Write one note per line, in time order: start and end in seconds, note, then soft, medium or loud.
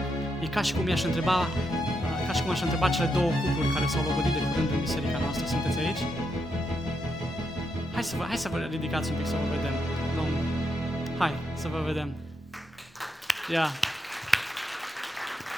0.00 0.59 C#2 medium
0.00 0.76 C#3 medium
0.00 0.56 G#3 medium
0.00 1.70 G#3 soft
0.00 0.59 C#4 medium
0.00 0.77 C#4 soft
0.00 0.59 F4 medium
0.00 0.56 G#4 medium
0.00 2.68 G#4 medium
0.00 0.25 C#5 medium
0.00 0.41 F5 soft
0.10 0.58 C#5 soft
0.42 0.76 F5 soft
0.59 0.76 C#5 soft
0.74 0.81 E1 medium
0.74 0.81 E2 medium
0.74 2.68 E3 soft
0.74 0.82 G#3 medium
0.74 0.82 B3 soft
0.74 0.81 E4 soft
0.74 0.80 G#4 soft
0.74 0.82 B4 medium
0.90 0.97 E1 medium
0.90 0.97 E2 medium
0.90 0.97 G#3 soft
0.90 0.98 B3 soft
0.90 0.97 E4 soft
0.90 1.85 E4 soft
0.90 0.97 G#4 soft
0.90 1.23 C#5 medium
1.06 1.14 E1 medium
1.06 1.14 E2 medium
1.06 1.14 G#3 soft
1.06 1.14 B3 soft
1.06 1.13 E4 soft
1.06 1.13 G#4 soft
1.06 4.58 B4 soft
1.23 1.30 E1 medium
1.23 1.30 E2 soft
1.23 1.31 G#3 soft
1.23 1.31 B3 soft
1.23 1.29 E4 soft
1.23 1.29 G#4 soft
1.23 1.39 D#5 medium
1.23 2.18 E5 soft
1.39 1.46 E1 soft
1.39 1.46 E2 soft
1.39 1.47 G#3 soft
1.39 1.47 B3 soft
1.39 1.47 E4 soft
1.39 1.46 G#4 soft
1.39 1.71 E5 medium
1.39 2.34 B5 soft
1.55 1.61 E1 medium
1.55 1.62 E2 medium
1.55 1.62 G#3 soft
1.55 1.62 B3 soft
1.55 1.62 E4 soft
1.55 1.62 G#4 soft
1.71 1.78 E1 medium
1.71 1.77 E2 medium
1.71 2.81 G#3 soft
1.71 1.78 G#3 soft
1.71 1.78 B3 medium
1.71 1.78 E4 soft
1.71 1.78 G#4 soft
1.71 2.03 G#5 medium
1.86 1.93 E1 soft
1.86 1.93 E2 medium
1.86 1.93 G#3 soft
1.86 1.93 B3 soft
1.86 2.68 E4 soft
1.86 1.93 E4 soft
1.86 1.93 G#4 soft
2.02 2.10 E1 medium
2.02 2.09 E2 soft
2.02 2.09 G#3 soft
2.02 2.09 B3 soft
2.02 2.10 E4 soft
2.02 2.10 G#4 soft
2.02 2.65 F#5 medium
2.18 2.26 E1 medium
2.18 2.25 E2 medium
2.18 2.25 G#3 medium
2.18 2.25 B3 medium
2.18 2.26 E4 medium
2.18 2.26 G#4 medium
2.18 2.68 E5 soft
2.34 2.41 E1 medium
2.34 2.40 E2 medium
2.34 2.40 G#3 soft
2.34 2.41 B3 soft
2.34 2.41 E4 soft
2.34 2.42 G#4 soft
2.34 2.68 B5 medium
2.49 2.57 E1 medium
2.49 2.56 E2 medium
2.49 2.56 G#3 soft
2.49 2.56 B3 soft
2.49 2.57 E4 soft
2.49 2.57 G#4 medium
2.66 2.73 C#2 medium
2.66 4.57 C#3 medium
2.66 2.73 G#3 medium
2.66 2.73 C#4 medium
2.66 2.73 F4 medium
2.66 2.73 G#4 soft
2.66 2.82 F5 medium
2.82 2.88 C#2 medium
2.82 2.89 C#2 medium
2.82 2.88 G#3 medium
2.82 3.76 G#3 soft
2.82 2.88 C#4 soft
2.82 2.89 F4 medium
2.82 2.89 G#4 medium
2.82 3.13 F#5 medium
2.97 3.04 C#2 medium
2.97 3.05 C#2 medium
2.97 3.05 G#3 soft
2.97 3.04 C#4 soft
2.97 3.05 F4 soft
2.97 3.05 G#4 soft
2.97 3.44 C#5 medium
3.13 3.19 C#2 medium
3.13 3.20 C#2 medium
3.13 3.20 G#3 medium
3.13 3.20 C#4 medium
3.13 3.21 F4 medium
3.13 3.21 G#4 medium
3.13 3.20 G#5 medium
3.29 3.36 C#2 medium
3.29 3.36 G#3 soft
3.29 3.36 C#4 medium
3.29 3.37 F4 soft
3.29 3.37 G#4 soft
3.29 4.25 F5 medium
3.29 3.61 A5 medium
3.45 3.52 C#2 medium
3.45 3.52 G#3 medium
3.45 3.52 C#4 medium
3.45 3.52 F4 soft
3.45 3.52 G#4 soft
3.45 3.92 C#5 soft
3.60 3.68 C#2 medium
3.60 3.67 G#3 medium
3.60 3.67 C#4 medium
3.60 4.57 C#4 soft
3.60 3.68 F4 medium
3.60 3.68 G#4 medium
3.60 3.92 C#6 medium
3.77 3.84 C#2 medium
3.77 5.51 G#3 soft
3.77 3.84 G#3 medium
3.77 3.83 C#4 medium
3.77 3.84 F4 medium
3.77 3.84 G#4 soft
3.92 3.99 C#2 medium
3.92 3.99 G#3 soft
3.92 3.99 C#4 soft
3.92 3.99 F4 medium
3.92 4.00 G#4 medium
3.92 4.41 C#5 soft
3.92 4.55 G#5 loud
4.09 4.15 C#2 medium
4.09 4.15 G#3 medium
4.09 4.15 C#4 medium
4.09 4.15 F4 medium
4.09 4.16 G#4 medium
4.09 4.87 G#4 medium
4.24 4.30 C#2 medium
4.24 4.31 C#2 medium
4.24 4.31 G#3 medium
4.24 4.31 C#4 medium
4.24 4.31 F4 medium
4.24 4.31 G#4 medium
4.24 4.58 F5 medium
4.40 4.46 C#2 medium
4.40 4.47 G#3 soft
4.40 4.47 C#4 soft
4.40 4.46 F4 medium
4.40 4.46 G#4 medium
4.40 4.58 C#5 medium
4.55 4.62 E1 medium
4.55 4.62 E2 medium
4.55 6.52 E3 medium
4.55 4.63 G#3 medium
4.55 4.63 B3 medium
4.55 4.63 E4 medium
4.55 4.63 G#4 medium
4.55 4.72 B4 medium
4.71 4.78 E1 medium
4.71 4.78 E2 medium
4.71 4.78 G#3 soft
4.71 4.78 B3 medium
4.71 4.78 E4 soft
4.71 5.66 E4 soft
4.71 4.78 G#4 medium
4.71 5.03 C#5 medium
4.87 4.94 E1 medium
4.87 4.93 E2 medium
4.87 4.94 G#3 medium
4.87 4.94 B3 soft
4.87 4.95 E4 soft
4.87 4.95 G#4 soft
4.87 5.35 G#4 soft
5.03 5.10 E1 medium
5.03 5.10 E2 medium
5.03 5.10 G#3 medium
5.03 5.10 B3 soft
5.03 5.11 E4 soft
5.03 5.11 G#4 medium
5.03 5.19 D#5 medium
5.03 6.00 E5 soft
5.19 5.25 E1 medium
5.19 5.26 E2 medium
5.19 5.26 G#3 soft
5.19 5.26 B3 soft
5.19 5.26 E4 soft
5.19 5.27 G#4 soft
5.19 5.51 E5 medium
5.19 6.17 B5 medium
5.34 5.41 E1 medium
5.34 5.42 E2 medium
5.34 5.42 G#3 medium
5.34 5.42 B3 soft
5.34 5.42 E4 soft
5.34 5.42 G#4 soft
5.34 5.83 G#4 soft
5.50 5.57 E1 medium
5.50 5.58 E2 medium
5.50 7.56 G#3 soft
5.50 5.58 G#3 soft
5.50 5.58 B3 medium
5.50 5.58 E4 soft
5.50 5.58 G#4 soft
5.50 6.00 G#5 medium
5.66 5.73 E1 soft
5.66 5.74 E2 medium
5.66 5.74 G#3 soft
5.66 5.74 B3 soft
5.66 6.69 E4 soft
5.66 5.74 E4 soft
5.66 5.74 G#4 soft
5.83 5.90 E1 medium
5.83 5.90 E2 soft
5.83 5.91 G#3 soft
5.83 5.91 B3 soft
5.83 5.91 E4 soft
5.83 5.91 G#4 soft
5.83 6.34 G#4 soft
5.99 6.06 E1 soft
5.99 6.07 E2 soft
5.99 6.08 G#3 soft
5.99 6.08 B3 soft
5.99 6.07 E4 soft
5.99 6.07 G#4 soft
5.99 6.16 C#5 medium
5.99 7.03 E5 soft
6.17 6.24 E1 soft
6.17 6.24 E2 medium
6.17 6.25 G#3 soft
6.17 6.24 B3 soft
6.17 6.24 E4 soft
6.17 6.24 G#4 soft
6.17 6.52 B4 medium
6.17 7.21 B5 soft
6.33 6.41 E1 soft
6.33 6.41 E2 soft
6.33 6.41 G#3 soft
6.33 6.42 B3 soft
6.33 6.40 E4 soft
6.33 6.40 G#4 soft
6.33 6.86 G#4 soft
6.49 6.58 E1 soft
6.49 6.59 E2 soft
6.49 8.70 E3 soft
6.49 6.59 G#3 soft
6.49 6.59 B3 soft
6.49 6.58 E4 soft
6.49 6.58 G#4 soft
6.49 8.47 E5 medium
6.68 6.76 E1 soft
6.68 6.76 E2 soft
6.68 6.76 G#3 soft
6.68 6.75 B3 soft
6.68 6.75 E4 soft
6.68 7.74 E4 soft
6.68 6.75 G#4 soft
6.85 6.93 E1 soft
6.85 6.92 E2 soft
6.85 6.93 G#3 soft
6.85 6.93 B3 soft
6.85 6.93 E4 soft
6.85 6.93 G#4 soft
6.85 7.39 G#4 soft
7.03 7.10 E1 soft
7.03 7.10 E2 soft
7.03 7.11 G#3 soft
7.03 7.11 B3 soft
7.03 7.10 E4 soft
7.03 7.10 G#4 soft
7.03 8.12 E5 soft
7.20 7.28 E1 soft
7.20 7.28 E2 soft
7.20 7.28 G#3 soft
7.20 7.28 B3 soft
7.20 7.27 E4 soft
7.20 7.27 G#4 soft
7.20 8.31 B5 soft
7.38 7.46 E1 soft
7.38 7.46 E2 soft
7.38 7.47 G#3 soft
7.38 7.47 B3 soft
7.38 7.46 E4 soft
7.38 7.46 G#4 soft
7.38 7.93 G#4 soft
7.56 7.65 E1 soft
7.56 7.64 E2 soft
7.56 7.64 G#3 soft
7.56 8.77 G#3 soft
7.56 7.64 B3 soft
7.56 7.64 E4 soft
7.56 7.64 G#4 soft
7.74 7.82 E1 soft
7.74 7.82 E2 soft
7.74 7.83 G#3 soft
7.74 7.83 B3 soft
7.74 7.82 E4 soft
7.74 8.85 E4 soft
7.74 7.83 G#4 soft
7.93 8.01 E1 soft
7.93 8.01 E2 soft
7.93 8.02 G#3 soft
7.93 8.01 B3 soft
7.93 8.02 E4 soft
7.93 8.01 G#4 soft
7.93 8.51 G#4 soft
8.12 8.20 E1 soft
8.12 8.20 E2 soft
8.12 8.21 G#3 soft
8.12 8.21 B3 soft
8.12 8.21 E4 soft
8.12 8.21 G#4 soft
8.12 8.98 E5 soft
8.32 8.40 E1 soft
8.32 8.40 E2 soft
8.32 8.40 G#3 soft
8.32 8.40 B3 soft
8.32 8.40 E4 soft
8.32 8.40 G#4 soft
8.32 12.22 B5 soft
8.52 8.61 E1 soft
8.52 8.60 E2 soft
8.52 8.60 G#3 soft
8.52 8.60 B3 soft
8.52 8.60 E4 soft
8.52 12.42 G#4 soft
8.52 8.60 G#4 soft
8.71 11.85 E1 medium
8.71 11.84 E2 soft
8.71 12.61 E3 soft
8.71 11.84 G#3 medium
8.71 11.84 B3 soft
8.71 11.84 E4 soft
8.71 11.84 G#4 soft
8.71 11.85 E5 medium
8.78 12.23 G#3 soft
8.86 11.98 E4 soft
8.92 12.04 B4 soft
8.99 12.11 E5 soft